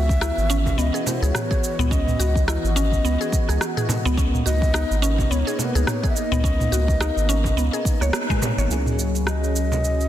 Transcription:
0.00 0.32 C#2 medium
0.00 4.14 E3 medium
0.00 8.66 B3 medium
0.00 4.14 F#4 medium
0.00 0.80 E5 loud
0.09 kick loud
0.09 shaker soft
0.21 0.37 E4 loud
0.21 cross-stick medium
0.21 shaker soft
0.37 0.74 G#1 medium
0.37 shaker soft
0.50 0.77 C#4 loud
0.50 shaker medium
0.66 kick medium
0.66 frame drum medium
0.66 shaker soft
0.78 0.91 C#2 medium
0.78 0.93 B3 medium
0.78 1.09 D#5 loud
0.78 shaker soft
0.94 1.21 G#4 medium
0.94 shaker soft
1.06 1.20 C5 medium
1.06 frame drum medium
1.06 shaker medium
1.20 1.32 C#2 medium
1.20 1.34 G#4 medium
1.20 1.93 C#5 medium
1.20 shaker soft
1.35 cross-stick medium
1.35 mid tom medium
1.35 shaker soft
1.51 1.58 G#4 medium
1.51 kick loud
1.51 shaker soft
1.64 shaker medium
1.79 2.15 C#2 medium
1.79 1.90 B3 medium
1.79 mid tom medium
1.79 shaker soft
1.91 2.07 C#4 medium
1.91 2.47 D#5 loud
1.91 kick loud
1.91 shaker soft
2.08 mid tom medium
2.08 shaker soft
2.19 2.58 C#2 medium
2.19 2.35 F#4 medium
2.19 shaker medium
2.36 kick loud
2.36 shaker soft
2.48 2.63 E4 loud
2.48 3.57 D#5 medium
2.48 cross-stick medium
2.48 shaker soft
2.64 3.00 G#1 medium
2.64 shaker soft
2.76 3.03 C#4 loud
2.76 shaker medium
2.92 kick medium
2.92 shaker soft
3.04 3.17 C#2 medium
3.04 3.20 B3 medium
3.04 shaker soft
3.21 3.47 G#4 medium
3.21 shaker soft
3.33 kick loud
3.33 shaker medium
3.49 3.58 C#2 medium
3.49 3.60 G#4 medium
3.49 cross-stick soft
3.49 shaker soft
3.61 cross-stick medium
3.61 shaker soft
3.77 3.84 G#4 medium
3.77 mid tom medium
3.77 shaker soft
3.89 mid tom medium
3.89 frame drum medium
3.89 shaker medium
4.05 4.42 C#2 medium
4.05 4.16 B3 loud
4.05 shaker soft
4.17 8.67 A#3 medium
4.17 4.33 C#4 medium
4.17 8.67 D#4 medium
4.17 kick loud
4.17 shaker soft
4.34 mid tom medium
4.34 shaker soft
4.46 4.85 C#2 loud
4.46 4.61 F#4 medium
4.46 5.32 D#5 loud
4.46 shaker medium
4.62 kick loud
4.62 shaker soft
4.74 4.89 D#4 loud
4.74 cross-stick medium
4.74 shaker soft
4.91 5.27 G#1 medium
4.91 shaker soft
5.02 5.29 C#4 loud
5.02 shaker medium
5.18 kick medium
5.18 frame drum medium
5.18 shaker soft
5.31 5.43 C#2 medium
5.31 5.46 B3 medium
5.31 5.61 C#5 loud
5.31 shaker soft
5.47 5.74 G#4 medium
5.47 shaker soft
5.59 5.89 B4 medium
5.59 frame drum medium
5.59 shaker medium
5.75 5.85 C#2 medium
5.75 5.87 G#4 medium
5.75 shaker soft
5.87 6.08 C#5 medium
5.87 cross-stick medium
5.87 mid tom medium
5.87 shaker soft
6.03 6.10 G#4 medium
6.03 kick medium
6.03 shaker soft
6.09 6.17 E5 medium
6.16 8.14 D#5 loud
6.16 shaker medium
6.32 6.68 C#2 medium
6.32 6.43 B3 medium
6.32 mid tom medium
6.32 shaker soft
6.44 6.59 C#4 medium
6.44 kick loud
6.44 shaker soft
6.60 mid tom medium
6.60 shaker soft
6.72 7.11 C#2 loud
6.72 6.88 F#4 medium
6.72 shaker medium
6.88 kick loud
6.88 shaker soft
7.00 7.16 D#4 medium
7.00 cross-stick loud
7.00 shaker soft
7.16 7.53 G#1 loud
7.16 shaker soft
7.29 7.56 C#4 loud
7.29 shaker medium
7.44 kick medium
7.44 frame drum medium
7.44 shaker soft
7.57 7.70 C#2 medium
7.57 7.73 B3 medium
7.57 shaker soft
7.73 7.84 G#4 medium
7.73 shaker soft
7.85 kick loud
7.85 shaker medium
8.01 8.11 C#2 medium
8.01 8.13 C#5 medium
8.01 cross-stick soft
8.01 shaker soft
8.13 cross-stick loud
8.13 shaker soft
8.30 8.42 G#3 loud
8.30 kick medium
8.30 mid tom medium
8.30 shaker soft
8.42 mid tom medium
8.42 frame drum medium
8.42 shaker medium
8.58 8.67 G#1 medium
8.58 8.70 C#5 medium
8.58 shaker soft
8.68 10.09 C#2 medium
8.68 10.08 F#3 medium
8.68 10.09 F#3 medium
8.68 10.08 A#3 medium
8.68 10.09 C#4 medium
8.68 10.09 E4 medium
8.68 10.09 G#4 medium
8.68 shaker soft
8.72 10.09 G#4 medium
8.86 mid tom medium
8.86 shaker soft
8.99 shaker medium
9.16 shaker soft
9.27 10.09 D#5 loud
9.27 cross-stick medium
9.27 shaker soft
9.44 shaker soft
9.56 shaker medium
9.72 frame drum medium
9.72 shaker soft
9.85 shaker soft
10.01 shaker soft

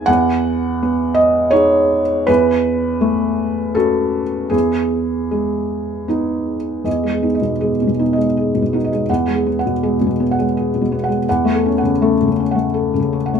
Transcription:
0.00 0.10 B3 medium
0.00 0.10 G#5 medium
0.06 2.24 E2 medium
0.06 1.17 F#5 loud
0.83 1.99 B3 soft
1.14 1.53 D#5 medium
1.51 2.23 D#4 soft
1.51 2.23 G#4 medium
1.51 2.26 C#5 medium
2.27 4.49 E2 medium
2.27 3.75 B4 loud
3.01 4.21 A3 medium
3.75 4.49 C#4 soft
3.75 4.49 F#4 soft
3.75 4.52 A4 medium
4.50 6.81 E2 medium
4.50 6.07 G#4 medium
5.31 6.56 G#3 soft
6.08 6.82 B3 soft
6.08 6.82 D#4 soft
6.84 9.04 E2 soft
6.84 7.25 D#5 soft
7.03 7.34 G#3 soft
7.12 7.51 G#4 soft
7.23 7.40 B3 soft
7.23 7.40 D#4 soft
7.35 7.75 D#5 soft
7.41 7.71 B2 soft
7.61 7.91 G#3 soft
7.61 8.00 G#4 soft
7.82 7.86 B2 soft
7.87 8.26 B2 soft
7.99 8.15 B3 soft
7.99 8.15 D#4 soft
8.13 8.51 D#5 soft
8.18 8.76 G#3 soft
8.37 8.75 G#4 soft
8.54 8.61 B2 soft
8.62 9.00 B2 soft
8.73 8.89 B3 soft
8.73 8.89 D#4 soft
8.85 9.09 D#5 soft
8.92 9.10 G#3 soft
9.10 11.23 E2 soft
9.10 9.48 F#5 soft
9.27 9.57 G#3 soft
9.33 9.72 G#4 soft
9.46 9.62 B3 soft
9.59 9.97 F#5 soft
9.66 9.94 B2 soft
9.83 10.11 G#3 soft
9.83 10.21 G#4 soft
10.01 10.05 B2 soft
10.07 10.45 B2 soft
10.20 10.35 B3 soft
10.31 10.69 F#5 soft
10.39 10.95 G#3 soft
10.57 10.94 G#4 soft
10.75 10.80 B2 soft
10.81 11.18 B2 soft
10.92 11.07 B3 soft
11.04 11.27 F#5 soft
11.09 11.26 G#3 soft
11.29 13.39 E2 medium
11.29 11.66 F#5 medium
11.45 11.74 A3 soft
11.54 11.91 A4 soft
11.66 11.81 C#4 soft
11.78 12.16 F#5 soft
11.84 12.12 C#3 soft
12.02 12.30 A3 soft
12.02 12.40 A4 soft
12.22 12.26 C#3 soft
12.28 12.66 C#3 soft
12.40 12.55 C#4 soft
12.51 13.16 A3 soft
12.51 12.90 F#5 soft
12.74 13.14 A4 soft
12.94 12.98 C#3 soft
13.00 13.39 C#3 soft
13.13 13.29 C#4 soft
13.26 13.39 F#5 soft
13.33 13.39 A3 soft

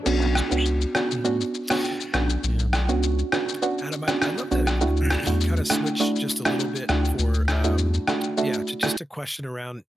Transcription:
0.06 0.41 B1 loud
0.06 0.47 B3 medium
0.06 0.47 C#4 medium
0.06 0.48 D4 medium
0.06 0.48 F#4 loud
0.06 crash medium
0.06 shaker medium
0.21 shaker soft
0.35 cross-stick loud
0.35 shaker medium
0.51 0.85 C#2 medium
0.51 0.91 B3 medium
0.51 0.92 C#4 medium
0.51 0.92 D4 medium
0.51 0.92 F#4 medium
0.51 shaker medium
0.65 shaker medium
0.81 shaker soft
0.95 1.22 B3 medium
0.95 1.22 C#4 medium
0.95 1.22 D4 medium
0.95 1.23 F#4 medium
0.95 cross-stick medium
0.95 shaker medium
1.11 shaker medium
1.24 1.41 B3 medium
1.24 1.41 C#4 medium
1.24 1.41 D4 medium
1.24 1.41 F#4 loud
1.24 shaker medium
1.41 shaker medium
1.54 shaker medium
1.70 1.85 B3 medium
1.70 1.85 C#4 medium
1.70 1.85 D4 medium
1.70 1.85 F#4 medium
1.70 cross-stick loud
1.70 shaker medium
1.84 shaker medium
2.00 shaker medium
2.13 2.37 B1 medium
2.13 2.30 B3 medium
2.13 2.30 C#4 medium
2.13 2.30 D4 medium
2.13 2.30 F#4 medium
2.13 cross-stick medium
2.13 shaker medium
2.30 shaker medium
2.44 2.90 B1 loud
2.44 shaker medium
2.59 shaker soft
2.73 cross-stick loud
2.73 shaker medium
2.89 3.23 C#2 medium
2.89 3.29 B3 medium
2.89 3.29 C#4 medium
2.89 3.29 D4 medium
2.89 3.29 F#4 medium
2.89 shaker medium
3.03 shaker medium
3.19 shaker soft
3.32 3.60 B3 medium
3.32 3.60 C#4 medium
3.32 3.60 D4 medium
3.32 3.60 F#4 medium
3.32 cross-stick medium
3.32 shaker medium
3.48 shaker medium
3.62 3.78 B3 medium
3.62 3.79 C#4 medium
3.62 3.79 D4 medium
3.62 3.79 F#4 loud
3.62 shaker medium
3.78 shaker medium
3.92 shaker medium
4.07 4.22 B3 medium
4.07 4.22 C#4 medium
4.07 4.22 D4 medium
4.07 4.22 F#4 medium
4.07 cross-stick loud
4.07 shaker medium
4.22 cross-stick medium
4.22 shaker medium
4.38 shaker medium
4.51 4.83 B1 medium
4.51 4.67 B3 medium
4.51 4.68 C#4 medium
4.51 4.68 D4 medium
4.51 4.68 F#4 medium
4.51 shaker medium
4.67 cross-stick loud
4.67 shaker medium
4.81 5.17 D2 loud
4.81 5.23 A3 medium
4.81 5.23 D4 medium
4.81 5.23 E4 medium
4.81 5.23 F#4 medium
4.81 shaker medium
4.97 shaker soft
5.10 cross-stick loud
5.10 shaker medium
5.26 5.61 E2 medium
5.26 5.67 A3 medium
5.26 5.67 D4 medium
5.26 5.67 E4 medium
5.26 5.67 F#4 medium
5.26 shaker medium
5.41 shaker medium
5.56 shaker soft
5.70 5.97 A3 medium
5.70 5.98 D4 medium
5.70 5.98 E4 medium
5.70 5.98 F#4 medium
5.70 cross-stick medium
5.70 shaker medium
5.86 shaker medium
6.00 6.16 A3 medium
6.00 6.16 D4 medium
6.00 6.16 E4 medium
6.00 6.16 F#4 loud
6.00 shaker medium
6.16 shaker medium
6.29 shaker medium
6.45 6.60 A3 medium
6.45 6.60 D4 medium
6.45 6.60 E4 medium
6.45 6.60 F#4 medium
6.45 cross-stick loud
6.45 shaker medium
6.60 shaker medium
6.75 shaker medium
6.89 7.12 D2 medium
6.89 7.05 A3 medium
6.89 7.05 D4 medium
6.89 7.05 E4 medium
6.89 7.06 F#4 medium
6.89 cross-stick loud
6.89 shaker medium
7.05 shaker medium
7.19 7.66 D2 loud
7.19 shaker medium
7.34 shaker soft
7.48 cross-stick loud
7.48 shaker medium
7.64 7.98 E2 medium
7.64 8.04 A3 medium
7.64 8.04 D4 medium
7.64 8.04 E4 medium
7.64 8.05 F#4 medium
7.64 shaker medium
7.78 shaker medium
7.94 shaker soft
8.07 8.35 A3 medium
8.07 8.35 D4 medium
8.07 8.35 E4 medium
8.07 8.36 F#4 medium
8.07 cross-stick medium
8.07 shaker medium
8.23 shaker medium
8.37 8.54 A3 medium
8.37 8.54 D4 medium
8.37 8.54 E4 medium
8.37 8.54 F#4 loud
8.37 shaker medium
8.53 shaker medium
8.67 shaker medium
8.83 8.97 A3 medium
8.83 8.97 D4 medium
8.83 8.97 E4 medium
8.83 8.97 F#4 medium
8.83 cross-stick loud
8.83 shaker medium

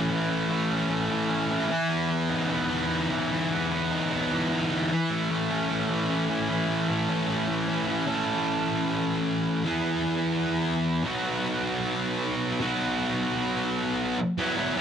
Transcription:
0.00 0.10 E3 medium
0.00 0.28 A3 medium
0.00 0.69 C#4 medium
0.10 1.10 E3 medium
0.30 0.49 A3 medium
0.50 0.89 A3 medium
0.71 1.28 C#4 medium
0.90 1.70 A3 medium
1.11 1.51 E3 medium
1.30 1.70 C#4 medium
1.51 1.69 E3 medium
1.70 2.70 E3 medium
1.89 2.08 B3 medium
2.09 2.49 B3 medium
2.30 2.89 D#4 medium
2.50 3.50 B3 medium
2.70 3.10 E3 medium
2.90 3.90 D#4 medium
3.11 3.31 E3 medium
3.31 4.31 E3 medium
3.51 3.70 B3 medium
3.71 4.09 B3 medium
3.91 4.50 D#4 medium
4.11 4.90 B3 medium
4.31 4.69 E3 medium
4.51 4.91 D#4 medium
4.70 4.91 E3 medium
4.91 5.89 E3 medium
5.11 5.30 A3 medium
5.31 5.70 A3 medium
5.50 6.09 C#4 medium
5.70 6.68 A3 medium
5.89 6.28 E3 medium
6.09 7.08 C#4 medium
6.29 6.48 E3 medium
6.49 7.47 E3 medium
6.69 6.88 A3 medium
6.89 7.27 A3 medium
7.09 7.66 C#4 medium
7.28 8.06 A3 medium
7.48 7.87 E3 medium
7.68 8.07 C#4 medium
7.88 8.05 E3 medium
8.06 9.63 E3 medium
8.06 9.64 A3 medium
8.06 9.65 C#4 medium
8.06 9.66 A4 loud
9.64 11.02 E3 medium
9.64 11.04 B3 medium
9.64 11.03 E4 medium
9.64 11.03 G#4 medium
11.04 12.60 F#3 medium
11.04 12.61 B3 medium
11.04 12.61 D#4 medium
11.04 12.62 F#4 loud
12.60 14.17 F#3 medium
12.60 14.17 B3 medium
12.60 14.18 D#4 medium
12.60 14.18 F#4 medium
14.38 14.57 F#3 loud
14.38 14.56 B3 loud
14.38 14.57 E4 loud
14.57 14.76 F#3 medium
14.57 14.76 B3 medium
14.57 14.76 E4 medium
14.76 14.81 F#3 medium
14.76 14.81 B3 loud
14.76 14.81 E4 loud

